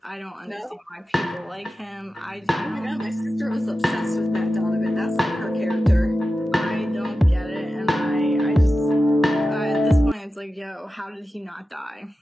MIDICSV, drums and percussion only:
0, 0, Header, 1, 2, 480
1, 0, Start_track
1, 0, Key_signature, 0, "minor"
1, 0, Tempo, 674157
1, 337, Time_signature, 4, 2, 24, 8
1, 7203, End_track
2, 0, Start_track
2, 0, Title_t, "Drums"
2, 813, Note_on_c, 9, 37, 67
2, 884, Note_off_c, 9, 37, 0
2, 1773, Note_on_c, 9, 37, 68
2, 1844, Note_off_c, 9, 37, 0
2, 2734, Note_on_c, 9, 37, 71
2, 2805, Note_off_c, 9, 37, 0
2, 3697, Note_on_c, 9, 37, 69
2, 3768, Note_off_c, 9, 37, 0
2, 4174, Note_on_c, 9, 36, 95
2, 4245, Note_off_c, 9, 36, 0
2, 4655, Note_on_c, 9, 37, 73
2, 4726, Note_off_c, 9, 37, 0
2, 5134, Note_on_c, 9, 36, 99
2, 5205, Note_off_c, 9, 36, 0
2, 5615, Note_on_c, 9, 37, 72
2, 5686, Note_off_c, 9, 37, 0
2, 6095, Note_on_c, 9, 36, 96
2, 6166, Note_off_c, 9, 36, 0
2, 6578, Note_on_c, 9, 37, 76
2, 6649, Note_off_c, 9, 37, 0
2, 7055, Note_on_c, 9, 36, 100
2, 7126, Note_off_c, 9, 36, 0
2, 7203, End_track
0, 0, End_of_file